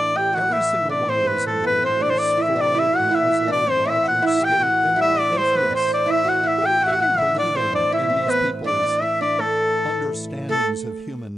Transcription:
0.00 1.62 A2 medium
0.00 1.62 E3 medium
0.00 0.15 D4 medium
0.00 0.18 D5 medium
0.16 0.33 G4 medium
0.16 0.36 G5 medium
0.33 0.51 F#4 medium
0.33 0.54 F#5 medium
0.51 0.89 E4 medium
0.51 0.90 E5 loud
0.89 1.08 D4 medium
0.89 1.11 D5 medium
1.09 1.28 C4 medium
1.09 1.29 C5 medium
1.27 1.46 B3 medium
1.27 1.46 B4 medium
1.46 1.63 A3 soft
1.46 1.64 A4 medium
1.64 6.06 A2 medium
1.64 6.06 E3 medium
1.64 1.83 B3 medium
1.64 1.85 B4 medium
1.64 1.83 B4 medium
1.82 2.00 C4 medium
1.82 2.04 C5 medium
2.00 2.13 D4 medium
2.00 2.11 D5 medium
2.00 2.16 D5 medium
2.10 2.20 C5 medium
2.14 2.37 D4 medium
2.14 2.41 D5 medium
2.19 2.43 D5 medium
2.37 2.55 E4 medium
2.37 2.56 E5 medium
2.42 2.62 E5 medium
2.56 2.74 D4 medium
2.56 2.74 D5 medium
2.61 2.80 D5 loud
2.74 2.92 E4 medium
2.74 2.95 E5 medium
2.79 2.98 E5 loud
2.93 3.11 F#4 medium
2.93 3.04 F#5 medium
2.93 3.16 F#5 loud
3.05 3.14 F#5 medium
3.11 3.46 E4 medium
3.11 3.49 E5 medium
3.11 3.50 E5 loud
3.48 3.66 D4 medium
3.48 3.61 D5 medium
3.52 3.72 D5 loud
3.61 3.68 D5 medium
3.66 3.85 C4 medium
3.66 3.85 C5 medium
3.70 3.91 C5 loud
3.85 4.20 E4 medium
3.85 4.05 E5 loud
3.85 4.06 E5 loud
4.03 4.24 F#5 loud
4.08 4.23 F#5 loud
4.22 4.40 E4 loud
4.22 4.41 E5 medium
4.26 4.46 E5 loud
4.40 4.51 G4 medium
4.40 4.58 G5 medium
4.45 4.64 G5 loud
4.52 4.59 G4 medium
4.59 4.94 F#4 medium
4.59 4.95 F#5 loud
4.59 4.98 F#5 medium
4.96 5.14 E4 medium
4.96 5.31 E5 loud
5.01 5.20 E5 loud
5.14 5.32 D4 medium
5.19 5.39 D5 loud
5.33 5.52 C4 medium
5.33 5.68 C5 medium
5.37 5.58 C5 medium
5.52 5.71 B3 medium
5.56 5.73 B4 loud
5.70 5.87 C4 medium
5.70 5.76 D5 medium
5.75 6.04 C5 medium
5.75 5.90 C5 medium
5.88 6.05 D4 medium
5.94 6.12 D5 medium
6.06 10.54 A2 medium
6.06 10.54 E3 medium
6.06 6.24 E4 medium
6.06 6.24 E5 medium
6.11 6.30 E5 loud
6.24 6.43 F#4 medium
6.24 6.43 F#5 medium
6.29 6.49 F#5 loud
6.43 6.62 E4 medium
6.43 6.63 E5 medium
6.43 6.67 E5 medium
6.62 6.80 G4 medium
6.62 6.82 G5 medium
6.62 6.85 G5 loud
6.80 6.89 F#4 medium
6.80 6.88 F#5 medium
6.87 6.99 F#4 medium
6.87 6.93 E5 medium
6.87 6.97 F#5 medium
6.92 7.00 F#5 loud
6.98 7.18 F#4 medium
6.98 7.04 F#5 loud
6.98 7.20 F#5 loud
7.03 7.08 E5 medium
7.03 7.18 F#5 medium
7.17 7.35 E4 medium
7.17 7.36 E5 medium
7.17 7.37 E5 loud
7.36 7.55 D4 medium
7.36 7.53 D5 medium
7.36 7.58 D5 medium
7.54 7.73 C4 medium
7.54 7.72 C5 medium
7.54 7.74 C5 medium
7.73 7.90 D4 medium
7.73 7.93 D5 medium
7.73 7.91 D5 medium
7.91 8.09 E4 medium
7.91 8.30 E5 medium
7.91 8.31 E5 medium
8.10 8.29 C4 medium
8.27 8.45 B3 medium
8.27 8.47 B4 medium
8.27 8.48 B4 loud
8.64 8.82 D4 medium
8.64 9.03 D5 medium
8.64 9.03 D5 loud
8.83 9.02 D4 medium
9.01 9.20 E4 medium
9.01 9.40 E5 medium
9.01 9.21 E5 medium
9.21 9.40 D4 medium
9.21 9.42 D5 medium
9.39 10.09 A3 medium
9.39 10.13 A4 medium
9.39 10.14 A4 medium
10.49 10.67 A3 medium
10.49 10.67 A4 loud
10.49 10.68 A4 medium

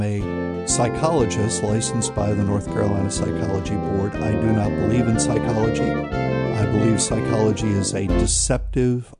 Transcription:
0.19 0.60 F2 medium
0.19 2.13 A3 soft
0.19 2.13 C4 soft
0.19 0.65 A4 medium
0.19 0.50 D5 medium
0.19 concert bass drum medium
0.19 snare medium
0.19 crash soft
0.35 0.42 C4 soft
0.35 0.42 A4 soft
0.53 0.59 C4 soft
0.53 0.58 A4 soft
0.53 0.69 E5 medium
0.53 snare soft
0.68 1.10 C2 medium
0.68 1.15 F4 medium
0.68 0.99 F5 medium
0.68 concert bass drum medium
0.68 snare medium
0.86 0.92 C4 soft
0.86 0.92 A4 soft
1.01 1.08 C4 soft
1.01 1.08 A4 soft
1.01 1.16 C5 medium
1.17 1.59 F2 medium
1.17 1.64 A4 medium
1.17 1.48 C5 medium
1.17 concert bass drum medium
1.17 snare medium
1.35 1.41 C4 soft
1.35 1.41 A4 soft
1.51 1.57 C4 soft
1.51 1.57 A4 soft
1.51 1.58 D5 medium
1.67 2.08 C2 soft
1.67 2.62 C4 medium
1.67 1.99 C5 medium
1.67 concert bass drum medium
1.67 snare medium
1.84 1.90 C4 soft
1.84 1.90 A4 soft
1.84 snare soft
2.01 2.07 C4 soft
2.01 2.07 A4 soft
2.01 2.09 A#4 medium
2.01 snare soft
2.17 2.58 E2 medium
2.17 4.10 G3 medium
2.17 4.10 C4 medium
2.17 2.48 C5 medium
2.17 concert bass drum medium
2.17 snare medium
2.33 2.39 C4 soft
2.33 2.39 G4 soft
2.49 2.55 C4 soft
2.49 2.55 G4 soft
2.49 2.58 A4 medium
2.49 snare soft
2.67 3.07 E2 medium
2.67 3.12 E4 medium
2.67 4.10 G4 medium
2.67 concert bass drum medium
2.67 snare medium
2.82 2.88 C4 soft
2.82 2.89 G4 soft
2.99 3.05 C4 soft
2.99 3.05 G4 soft
3.15 3.56 E2 medium
3.15 3.61 E4 medium
3.15 concert bass drum medium
3.15 snare medium
3.32 3.38 C4 soft
3.32 3.38 G4 soft
3.48 3.54 C4 soft
3.48 3.54 G4 soft
3.65 4.06 E2 medium
3.65 4.14 C4 medium
3.65 concert bass drum medium
3.65 snare medium
3.81 3.87 C4 medium
3.81 3.87 G4 medium
3.81 snare soft
3.98 4.04 C4 medium
3.98 4.04 G4 soft
3.98 snare soft
4.14 4.55 D#2 medium
4.14 6.07 F3 medium
4.14 5.09 A3 medium
4.14 4.60 D#4 medium
4.14 4.44 D#5 medium
4.14 concert bass drum medium
4.14 snare medium
4.14 crash soft
4.30 4.36 A3 medium
4.30 4.36 C4 medium
4.30 4.36 F4 medium
4.46 4.52 A3 medium
4.46 4.52 C4 medium
4.46 4.52 F4 soft
4.46 4.63 G5 medium
4.46 snare medium
4.63 5.04 D#2 medium
4.63 5.09 C4 medium
4.63 4.97 A5 medium
4.63 concert bass drum medium
4.63 snare medium
4.79 4.85 A3 medium
4.79 4.85 C4 medium
4.79 4.85 F4 medium
4.95 5.02 A3 medium
4.95 5.01 C4 medium
4.95 5.01 F4 medium
4.95 5.12 F5 medium
5.12 5.54 D2 medium
5.12 6.11 A#3 medium
5.12 5.59 D4 medium
5.12 5.21 F5 medium
5.12 concert bass drum medium
5.12 snare medium
5.27 5.34 A#3 medium
5.27 5.34 F4 medium
5.27 5.45 D5 medium
5.44 5.51 A#3 medium
5.44 5.50 F4 medium
5.44 5.62 G5 medium
5.61 6.03 D2 medium
5.61 5.98 A#4 medium
5.61 5.76 F5 medium
5.61 concert bass drum medium
5.61 snare medium
5.77 5.84 A#3 medium
5.77 5.84 F4 medium
5.77 5.93 F5 medium
5.77 snare soft
5.94 6.00 A#3 medium
5.94 6.00 F4 medium
5.94 6.02 D5 medium
5.94 snare soft
6.03 6.11 E5 medium
6.11 6.52 C2 medium
6.11 7.06 F3 medium
6.11 7.10 A3 medium
6.11 7.06 A4 medium
6.11 6.26 F5 loud
6.11 concert bass drum medium
6.11 snare medium
6.28 6.34 A3 medium
6.28 6.34 C4 medium
6.28 6.34 F4 medium
6.28 6.43 C5 medium
6.44 6.50 A3 medium
6.44 6.50 C4 medium
6.44 6.50 F4 medium
6.44 6.52 D5 medium
6.44 snare medium
6.53 6.56 E5 medium
6.60 6.97 C2 medium
6.60 6.68 F5 loud
6.60 concert bass drum medium
6.60 snare medium
6.77 6.83 A3 medium
6.77 6.83 C4 medium
6.77 6.83 F4 medium
6.77 6.92 E5 medium
6.92 6.99 A3 medium
6.92 6.99 C4 medium
6.92 6.99 F4 medium
6.92 7.00 F5 medium
7.01 7.09 D5 medium
7.08 7.51 C2 medium
7.08 7.92 E3 medium
7.08 7.88 A#3 medium
7.08 7.56 G4 medium
7.08 7.25 C5 medium
7.08 concert bass drum medium
7.08 snare medium
7.25 7.32 A#3 medium
7.25 7.33 C4 medium
7.25 7.32 E4 medium
7.25 7.41 D5 medium
7.42 7.49 A#3 medium
7.42 7.49 C4 medium
7.42 7.49 E4 medium
7.42 7.51 G4 medium
7.51 7.55 A#4 medium
7.58 8.00 G1 medium
7.58 7.84 E4 medium
7.58 8.04 G4 medium
7.58 concert bass drum medium
7.58 snare medium
7.76 7.82 A#3 medium
7.76 7.82 C4 soft
7.76 7.82 E4 medium
7.91 7.98 A#3 medium
7.91 7.98 C4 medium
7.91 7.98 E4 soft
8.07 8.22 F2 medium
8.07 8.21 F3 medium
8.07 8.21 A3 medium
8.07 8.22 A3 medium
8.07 8.23 C4 medium
8.07 8.22 F4 medium
8.07 8.23 F4 medium
8.07 8.23 A4 medium
8.07 concert bass drum medium
8.07 snare medium
8.07 crash medium

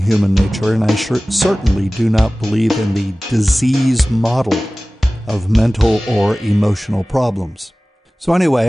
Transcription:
0.11 closed hi-hat medium
0.37 kick loud
0.37 closed hi-hat medium
0.37 high conga medium
0.37 low conga soft
0.51 low conga medium
0.63 closed hi-hat medium
0.89 snare medium
0.89 closed hi-hat medium
0.89 low conga soft
1.15 closed hi-hat medium
1.15 low conga soft
1.28 high conga medium
1.40 closed hi-hat medium
1.40 low conga medium
1.55 low conga soft
1.66 kick medium
1.66 closed hi-hat soft
1.66 low conga soft
1.92 closed hi-hat medium
2.18 kick loud
2.18 closed hi-hat medium
2.44 closed hi-hat medium
2.70 snare medium
2.70 closed hi-hat medium
2.96 closed hi-hat medium
3.22 closed hi-hat medium
3.48 kick medium
3.48 closed hi-hat medium
3.74 snare soft
3.74 closed hi-hat medium
3.99 kick medium
3.99 closed hi-hat medium
4.25 closed hi-hat medium
4.51 snare medium
4.51 closed hi-hat medium
4.77 closed hi-hat medium
5.03 kick medium
5.03 closed hi-hat medium
5.29 closed hi-hat medium
5.55 kick medium
5.55 closed hi-hat soft
5.81 kick medium
5.81 crash medium

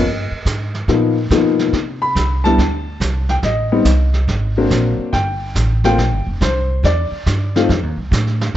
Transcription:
0.00 0.29 G2 medium
0.00 0.69 D#5 medium
0.00 brush sweep medium
0.31 muted upright bass stroke soft
0.45 0.87 G#2 medium
0.45 kick soft
0.45 snare medium
0.45 hi-hat pedal medium
0.74 snare soft
0.88 1.29 A#2 medium
0.88 1.14 F3 medium
0.88 1.14 A#3 soft
0.88 1.14 B3 medium
0.88 1.15 D#4 medium
0.88 brush sweep soft
0.88 kick soft
0.88 snare soft
1.31 1.72 B2 medium
1.31 1.74 F3 medium
1.31 1.74 A#3 medium
1.31 1.74 B3 medium
1.31 1.74 D#4 medium
1.31 kick soft
1.31 snare medium
1.31 hi-hat pedal medium
1.59 snare soft
1.73 2.14 C3 medium
1.73 brush sweep soft
1.73 kick soft
1.73 snare soft
2.02 2.41 B5 loud
2.15 2.57 C2 medium
2.15 kick soft
2.15 snare medium
2.15 hi-hat pedal medium
2.44 2.57 G3 medium
2.44 2.58 B3 medium
2.44 2.58 D4 medium
2.44 2.58 E4 medium
2.44 3.25 A5 medium
2.44 snare soft
2.58 2.99 D2 medium
2.58 brush sweep soft
2.58 kick soft
2.58 snare soft
3.00 3.42 C2 medium
3.00 kick soft
3.00 snare medium
3.00 hi-hat pedal medium
3.29 3.35 G5 medium
3.29 snare soft
3.43 3.84 A1 medium
3.43 4.67 D#5 medium
3.43 brush sweep soft
3.43 kick soft
3.43 snare soft
3.72 3.84 G3 medium
3.72 3.85 B3 medium
3.72 3.85 C4 medium
3.72 3.85 D#4 medium
3.85 4.27 C2 medium
3.85 kick soft
3.85 snare medium
3.85 hi-hat pedal medium
4.14 snare soft
4.28 4.69 G#1 medium
4.28 brush sweep soft
4.28 kick soft
4.28 snare soft
4.57 5.11 F#3 medium
4.57 5.11 A#3 medium
4.57 5.11 C4 medium
4.57 5.11 D4 medium
4.70 4.97 A#1 medium
4.70 kick soft
4.70 snare medium
4.70 hi-hat pedal medium
4.98 muted upright bass stroke soft
5.13 5.54 G1 medium
5.13 5.80 G5 medium
5.13 brush sweep soft
5.13 kick soft
5.13 snare soft
5.55 5.97 A1 medium
5.55 kick soft
5.55 snare medium
5.55 hi-hat pedal medium
5.84 5.97 A3 medium
5.84 5.98 A#3 medium
5.84 5.98 C4 medium
5.84 5.98 F4 medium
5.84 6.24 G5 loud
5.84 snare soft
5.98 6.12 A#1 medium
5.98 brush sweep soft
5.98 kick soft
5.98 snare soft
6.12 6.26 G1 medium
6.27 6.40 F1 medium
6.41 6.82 C2 medium
6.41 6.85 C5 medium
6.41 kick soft
6.41 snare medium
6.41 hi-hat pedal medium
6.83 7.10 E2 medium
6.83 7.66 D5 medium
6.83 brush sweep medium
6.83 kick soft
6.83 snare soft
7.11 muted upright bass stroke soft
7.26 7.68 G2 medium
7.26 kick soft
7.26 snare medium
7.26 hi-hat pedal soft
7.56 7.68 A3 medium
7.56 7.68 C4 medium
7.56 7.68 D#4 medium
7.56 7.68 F4 medium
7.56 snare soft
7.69 7.83 F2 medium
7.69 brush sweep medium
7.69 kick soft
7.69 snare soft
7.83 7.96 D#2 medium
7.97 8.11 C2 medium
8.11 8.53 A2 medium
8.11 kick soft
8.11 snare medium
8.11 hi-hat pedal medium
8.27 snare soft
8.41 snare soft

